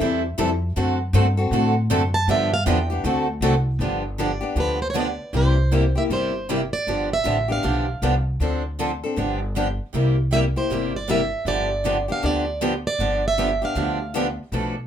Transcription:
0.00 upright bass E2, steel-string acoustic guitar E3 G3 C4 E4 A4
0.38 upright bass F2, steel-string acoustic guitar E3 G3 C4 E4 A4
0.76 upright bass F#2, steel-string acoustic guitar D3 A3 C4 F#4 A4
1.13 upright bass G2, steel-string acoustic guitar D3 A3 C4 F#4 A4
1.37 steel-string acoustic guitar C4 F#4 A4
1.51 upright bass A2, steel-string acoustic guitar D3 A3 C4 F#4 A4
1.90 upright bass F#2, steel-string acoustic guitar D3 A3 C4 F#4 A4
2.14 steel-string acoustic guitar A5
2.27 upright bass G2, steel-string acoustic guitar D3 F3 B3 D4 G4 E5
2.54 steel-string acoustic guitar F5
2.66 upright bass E2, steel-string acoustic guitar D3 F3 B3 D4 G4 G5
2.90 steel-string acoustic guitar B3 D4 G4
3.04 upright bass D2, steel-string acoustic guitar D3 A3 C4 F#4 A4
3.41 upright bass C2, steel-string acoustic guitar D3 A3 C4 F#4 A4
3.79 upright bass G1, steel-string acoustic guitar D3 F3 B3 D4 G4
4.18 steel-string acoustic guitar D3 F3 B3 D4 G4 D5
4.41 steel-string acoustic guitar B3 D4 G4
4.55 upright bass D2, steel-string acoustic guitar D3 F3 B3 D4 G4
4.60 steel-string acoustic guitar B4
4.82 steel-string acoustic guitar C5
4.90 steel-string acoustic guitar C#5
4.95 steel-string acoustic guitar D3 F3 B3 D4 G4
4.99 steel-string acoustic guitar D5
5.33 upright bass C2, steel-string acoustic guitar C3 G3 A#3 E4 G4 C5
5.72 steel-string acoustic guitar C3 G3 A#3 E4 G4
5.95 steel-string acoustic guitar A#3 E4 G4 E5
6.10 upright bass G1, steel-string acoustic guitar C3 G3 A#3 E4 G4 C5
6.49 steel-string acoustic guitar C3 G3 A#3 E4 G4
6.73 steel-string acoustic guitar D5
6.87 upright bass G1, steel-string acoustic guitar D3 F3 B3 D4 G4
7.13 steel-string acoustic guitar E5
7.24 upright bass A1, steel-string acoustic guitar D3 F3 B3 D4 G4
7.48 steel-string acoustic guitar B3 D4 G4 F5
7.63 upright bass B1, steel-string acoustic guitar D3 F3 B3 D4 G4
8.02 upright bass C2, steel-string acoustic guitar D3 F3 B3 D4 G4
8.40 upright bass D2, steel-string acoustic guitar D3 F3 C4 D4 A4
8.79 steel-string acoustic guitar D3 F3 C4 D4 A4
9.04 steel-string acoustic guitar C4 D4 A4
9.16 upright bass G1, steel-string acoustic guitar D3 F3 B3 D4 G4
9.56 steel-string acoustic guitar D3 F3 B3 D4 G4
9.94 upright bass C2, steel-string acoustic guitar C3 G3 A#3 E4 G4
10.33 steel-string acoustic guitar C3 G3 A#3 E4 G4 E5
10.56 steel-string acoustic guitar A#3 E4 G4 C5
10.71 upright bass G1, steel-string acoustic guitar C3 G3 A#3 E4 G4
10.96 steel-string acoustic guitar D5
11.09 steel-string acoustic guitar C3 G3 A#3 E4 G4 E5
11.45 upright bass G1, steel-string acoustic guitar D3 F3 B3 D4 G4 D5
11.85 steel-string acoustic guitar D3 F3 B3 D4 G4
12.08 steel-string acoustic guitar B3 D4 G4 F5
12.22 upright bass D2, steel-string acoustic guitar D3 F3 B3 D4 G4 D5
12.61 steel-string acoustic guitar D3 F3 B3 D4 G4
12.87 steel-string acoustic guitar D5
12.99 upright bass G1, steel-string acoustic guitar D3 F3 B3 D4 G4
13.28 steel-string acoustic guitar E5
13.38 steel-string acoustic guitar D3 F3 B3 D4 G4
13.62 steel-string acoustic guitar B3 D4 G4 F5
13.75 upright bass D2, steel-string acoustic guitar D3 F3 B3 D4 G4
14.14 steel-string acoustic guitar D3 F3 B3 D4 G4
14.52 upright bass B1, steel-string acoustic guitar B2 F3 A3 D4 A4 B4

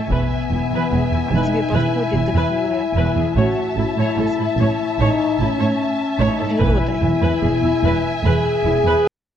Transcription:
0.09 double bass section E1, cello section E2, french horn section B3, viola section B4, violin section E5 G#5, taiko
0.50 double bass section E1, cello section E2, viola section E4
0.71 cello section E2, viola section B4
0.91 double bass section E1, cello section E2, viola section G#4
1.11 cello section E2, viola section E4
1.32 double bass section E1, cello section E2, french horn section D#4, viola section B4
1.72 double bass section E1, cello section E2, french horn section E4, viola section B4
2.13 double bass section E1, cello section E2, viola section E4
2.34 cello section E2, viola section B4
2.95 double bass section E1, cello section E2, viola section B4
3.16 cello section E2, viola section G#4
3.36 double bass section A1, cello section A2, french horn section F#4, viola section C#5, violin section E5 A5
3.76 double bass section A1, cello section A2, french horn section E4, viola section E4
3.98 cello section A2, viola section C#5
4.18 double bass section A1, cello section A2, viola section A4
4.39 cello section A2, viola section E4
4.57 double bass section A1, cello section A2, viola section C#5
4.99 double bass section A1, cello section A2, french horn section D#4, viola section C#5
5.40 double bass section A1, cello section A2, french horn section C#4, viola section E4
5.59 cello section A2, viola section C#5
6.19 double bass section A1, cello section A2, french horn section D#4, viola section C#5
6.40 cello section A2, viola section A4
6.59 double bass section E1, cello section E2, french horn section E4, viola section B4, violin section E5 G#5, taiko
7.01 double bass section E1, cello section E2, viola section E4
7.22 cello section E2, viola section B4
7.42 double bass section E1, cello section E2, viola section G#4
7.62 cello section E2, viola section E4
7.83 double bass section E1, cello section E2, viola section B4
8.23 double bass section E1, cello section E2, french horn section G#4, viola section B4
8.65 double bass section E1, cello section E2, viola section E4
8.84 cello section E2, viola section B4

